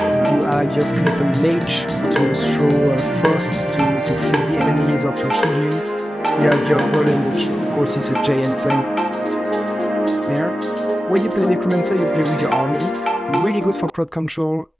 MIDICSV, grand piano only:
0, 0, Header, 1, 2, 480
1, 0, Start_track
1, 0, Tempo, 545455
1, 457, Time_signature, 4, 2, 24, 8
1, 12231, End_track
2, 0, Start_track
2, 0, Title_t, "Grand piano"
2, 0, Program_c, 0, 0
2, 0, Note_on_c, 0, 56, 71
2, 0, Note_on_c, 0, 60, 75
2, 0, Note_on_c, 0, 63, 70
2, 0, Note_on_c, 0, 67, 82
2, 180, Note_off_c, 0, 56, 0
2, 182, Note_on_c, 0, 58, 86
2, 186, Note_off_c, 0, 60, 0
2, 192, Note_off_c, 0, 63, 0
2, 197, Note_off_c, 0, 67, 0
2, 205, Note_on_c, 0, 62, 85
2, 227, Note_on_c, 0, 64, 77
2, 250, Note_on_c, 0, 67, 96
2, 1738, Note_off_c, 0, 58, 0
2, 1749, Note_off_c, 0, 62, 0
2, 1760, Note_off_c, 0, 64, 0
2, 1768, Note_on_c, 0, 58, 76
2, 1772, Note_off_c, 0, 67, 0
2, 1778, Note_on_c, 0, 62, 69
2, 1790, Note_on_c, 0, 64, 66
2, 1801, Note_on_c, 0, 67, 86
2, 2087, Note_off_c, 0, 58, 0
2, 2100, Note_on_c, 0, 58, 91
2, 2106, Note_off_c, 0, 62, 0
2, 2112, Note_off_c, 0, 64, 0
2, 2118, Note_off_c, 0, 67, 0
2, 2123, Note_on_c, 0, 62, 79
2, 2146, Note_on_c, 0, 65, 80
2, 2169, Note_on_c, 0, 67, 92
2, 3657, Note_off_c, 0, 58, 0
2, 3668, Note_off_c, 0, 62, 0
2, 3680, Note_off_c, 0, 65, 0
2, 3686, Note_on_c, 0, 58, 78
2, 3691, Note_off_c, 0, 67, 0
2, 3697, Note_on_c, 0, 62, 70
2, 3709, Note_on_c, 0, 65, 70
2, 3720, Note_on_c, 0, 67, 89
2, 4006, Note_off_c, 0, 58, 0
2, 4019, Note_on_c, 0, 58, 92
2, 4026, Note_off_c, 0, 62, 0
2, 4032, Note_off_c, 0, 65, 0
2, 4037, Note_off_c, 0, 67, 0
2, 4042, Note_on_c, 0, 60, 85
2, 4066, Note_on_c, 0, 63, 79
2, 4088, Note_on_c, 0, 65, 101
2, 5225, Note_off_c, 0, 58, 0
2, 5236, Note_off_c, 0, 60, 0
2, 5248, Note_off_c, 0, 63, 0
2, 5259, Note_off_c, 0, 65, 0
2, 5607, Note_on_c, 0, 55, 80
2, 5619, Note_on_c, 0, 58, 71
2, 5630, Note_on_c, 0, 62, 67
2, 5641, Note_on_c, 0, 65, 84
2, 5941, Note_off_c, 0, 55, 0
2, 5947, Note_off_c, 0, 58, 0
2, 5952, Note_off_c, 0, 62, 0
2, 5958, Note_off_c, 0, 65, 0
2, 5958, Note_on_c, 0, 56, 91
2, 5970, Note_on_c, 0, 60, 77
2, 5980, Note_on_c, 0, 63, 80
2, 5991, Note_on_c, 0, 65, 99
2, 6182, Note_on_c, 0, 46, 61
2, 6187, Note_off_c, 0, 56, 0
2, 6200, Note_on_c, 0, 56, 58
2, 6205, Note_off_c, 0, 60, 0
2, 6218, Note_on_c, 0, 60, 57
2, 6221, Note_off_c, 0, 63, 0
2, 6234, Note_on_c, 0, 63, 56
2, 6239, Note_off_c, 0, 65, 0
2, 6252, Note_on_c, 0, 65, 67
2, 10013, Note_off_c, 0, 46, 0
2, 10021, Note_on_c, 0, 55, 63
2, 10022, Note_off_c, 0, 56, 0
2, 10031, Note_off_c, 0, 60, 0
2, 10039, Note_off_c, 0, 63, 0
2, 10043, Note_on_c, 0, 58, 59
2, 10048, Note_off_c, 0, 65, 0
2, 10067, Note_on_c, 0, 62, 56
2, 10089, Note_on_c, 0, 65, 73
2, 12231, Note_off_c, 0, 55, 0
2, 12231, Note_off_c, 0, 58, 0
2, 12231, Note_off_c, 0, 62, 0
2, 12231, Note_off_c, 0, 65, 0
2, 12231, End_track
0, 0, End_of_file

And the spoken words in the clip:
You have your skeleton mage to throw frost to to freeze the enemies or to heal you. You have your golem, which of course is a giant tank, which is a walking nightmare. When you play Necromancer, you play with your army. Really good for crowd control.